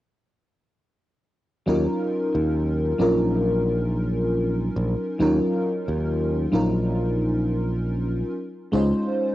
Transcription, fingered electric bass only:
1.68 D#2
2.35 D#2
3.00 A#1
4.76 A#1
5.20 D#2
5.88 D#2
6.53 A#1
8.73 C#2

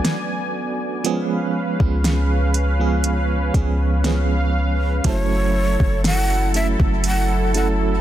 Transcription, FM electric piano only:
Already playing: F#3 A3 B3 C#4 D4 F#4 A4
1.04 F3 G#3 B3 C#4 G#4
1.79 F3 G#3 B3 C#4 F4
2.79 F3 G#3 B3 C#4 G#4
3.54 F3 G#3 B3 C#4 G#4
4.04 F3 G#3 B3 C#4 G#4
5.04 F#3 A3 C#4 E4 A4
6.54 F#3 A3 C#4 E4 A4
7.54 F#3 A3 C#4 E4 A4

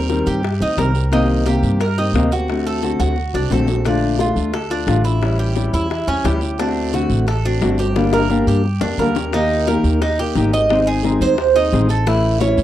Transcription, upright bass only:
Already playing: D#2
0.27 G2
0.61 D2
0.77 C2
1.63 G2
2.13 D2
2.99 D2
3.34 C2
3.51 A#1
4.36 D2
4.87 A1
5.73 E2
6.07 E2
6.25 D2
7.10 A1
7.61 G1
8.47 G2
8.81 F2
8.98 D#2
9.84 D#2
10.35 G#1
11.21 D#2
11.72 A1
12.58 E2

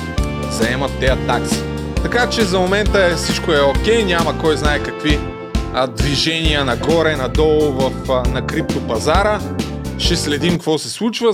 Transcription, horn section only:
Already playing: C4 F4 C5
0.17 D4 F#4 A4 D5
0.60 C4 F#4 A4 C5
1.05 A#3 F4 G4 A#4
1.50 A#3 F4 G4 A#4
1.96 D4 F4 A#4 D5
2.87 A3 C4 F4 A4
3.21 A#3 F4 A#4
3.58 C4 C5
3.76 A#3 E4 G4 A#4
4.20 G3 A#3 E4 G4
4.65 A3 C4 E4 A4

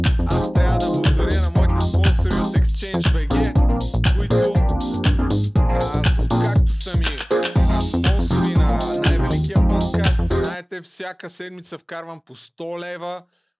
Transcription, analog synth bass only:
0.19 F2
0.30 F1
0.56 A#2
0.69 A#2
0.94 D3
1.06 D3
1.19 C2
1.30 D#2
1.56 F2
1.94 F2
2.19 F2
2.30 F1
2.94 F2
3.30 A#1
3.56 A#1
3.94 A#1
4.19 A#1
4.30 A#2
4.55 D2
4.69 D2
4.94 G2
5.06 G2
5.19 F2
5.30 G#2
5.55 A#1
5.94 A#1
6.19 A#1
6.31 A#2
6.56 F2
7.56 F2
7.94 F2
8.19 F2
8.30 F1
8.56 A#2
8.69 A#2
8.94 D3
9.06 D3
9.19 C2
9.30 D#2
9.56 F2
9.94 F2
10.19 F2
10.30 F1

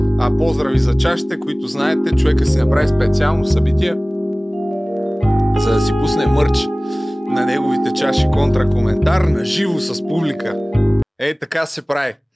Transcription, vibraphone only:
Already playing: G#3 C4 D#4 F4 G4
1.75 G#3 C4 D#4 F4
1.79 G4
2.30 G#4
2.47 C5
2.67 D#5
2.79 G3 A#3 D4 F4
2.84 G4
4.53 F5
4.71 D5
4.87 A#4
5.06 G4
5.20 G#3 C4 D#4 F4
5.25 G5
7.27 G#3 C4 D#4 F4
7.31 G5
7.82 G#4
7.98 C5
8.18 D#5
8.31 G3 A#3 D4 F4
8.35 G4
10.05 F5
10.23 D5
10.38 A#4
10.58 G4
10.72 G#3 C4 D#4 F4
10.77 G4

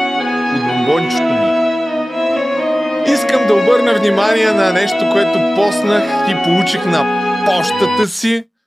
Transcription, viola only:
Already playing: F#4
0.19 G#4
0.66 F#4
1.14 E4
1.86 D#4
2.10 E4
2.33 C#4
2.57 D#4
3.03 C#4
4.20 D#4
4.44 E4
4.67 F#4
4.91 E4
5.60 D#4
5.84 E4
6.05 G#4
6.30 F#4
6.76 G#4
7.67 B4

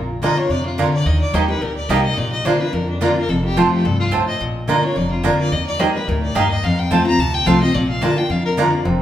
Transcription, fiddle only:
0.22 D#5
0.37 C#5
0.51 D5
0.66 F4
0.79 A#4
0.93 D5
1.06 D#5
1.21 D5
1.34 C5
1.48 B4
1.62 A#4
1.76 D5
1.89 F5
2.04 D#5
2.18 D5
2.32 D#5
2.45 C5
2.60 B4
2.74 A#4
2.89 D4
3.02 F4
3.17 A#4
3.30 A4
3.44 G4
3.58 F4
3.73 G4
3.85 A4
4.00 F4
4.28 D#5
4.69 D#5
4.84 C#5
4.97 D5
5.11 F4
5.24 A#4
5.39 D5
5.52 D#5
5.66 D5
5.80 C5
5.94 B4
6.08 A#4
6.22 D5
6.35 F5
6.51 D#5
6.64 F5
6.79 G5
6.91 A5
7.06 A#5
7.19 A5
7.34 G5
7.46 F5
7.61 D#5
7.74 D5
7.89 F5
8.02 A5
8.18 G5
8.30 F5
8.45 A#4

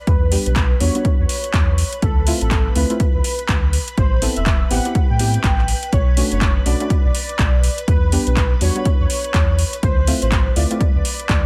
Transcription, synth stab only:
0.31 G3 B3 D4 G4
0.80 G3 B3 D4 F#4
0.94 G3 B3 D4 F#4
2.26 A3 C4 E4 F4
2.75 A3 C4 E4 F4
2.90 A3 C4 E4 F4
4.21 B3 C4 E4 A4
4.70 B3 C4 E4 G4
4.85 B3 C4 E4 G4
5.19 B3 C4 E4 G4
6.17 A3 C#4 D4 F#4
6.66 A3 C#4 D4 F#4
6.80 A3 C#4 D4 F#4
8.12 G3 B3 D4 G4
8.61 G3 B3 D4 F#4
8.75 G3 B3 D4 F#4
10.07 A3 C4 E4 F4
10.56 A3 C4 E4 F4
10.70 A3 C4 E4 F4

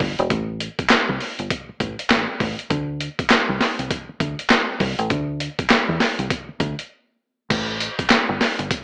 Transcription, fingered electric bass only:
0.00 G1
0.19 E1
0.30 A1
1.09 C2
1.39 G1
1.69 muted fingered electric bass stroke
1.80 A1
2.11 A1
2.40 A1
2.71 D2
3.49 C2
3.79 C2
4.09 muted fingered electric bass stroke
4.20 D2
4.80 C2
4.99 A1
5.10 D2
5.89 E2
6.19 C2
6.49 muted fingered electric bass stroke
6.60 D2
7.50 A1
8.29 G1
8.59 G1

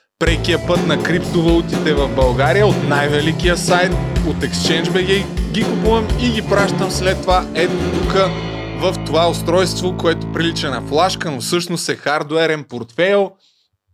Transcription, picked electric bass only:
0.27 A1
0.64 A1
0.88 A2
1.12 F#1
1.97 A1
2.21 C2
2.59 C2
2.83 C3
3.07 A1
3.92 C2
4.16 F2
4.52 F2
4.76 F3
5.01 D2
5.86 F2
6.10 D2
6.46 D2
6.70 D3
6.93 C#2
7.79 E2
8.03 A1

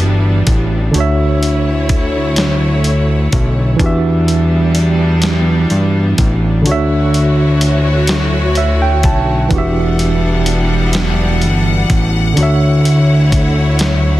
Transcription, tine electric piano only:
Already playing: E3 D4 F#4 G4 E5
0.91 D3 D4
0.95 F#4 C#5
1.00 E5
3.76 E3 D4
3.81 F#4 G4
3.86 E5
6.62 D3 D4
6.67 F#4 C#5
6.71 E5
8.58 E5
8.82 G5
9.05 A5
9.49 E3 D4
9.54 F#4 G4
9.58 E5
12.34 D3 D4
12.38 F#4 C#5
12.43 E5

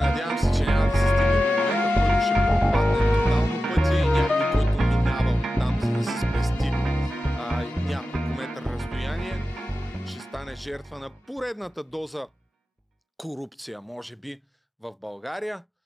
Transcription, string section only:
Already playing: D#3 A#3 B3 F4
0.67 G#3 F4 F#4
2.74 B2 A#3 F#4
3.77 C#3 F#3 D#4 F4
4.79 C#3 G#3 A#3 F4
6.85 D#3 A#3 B3
8.90 G#3 F4 F#4
10.98 B2 F#4

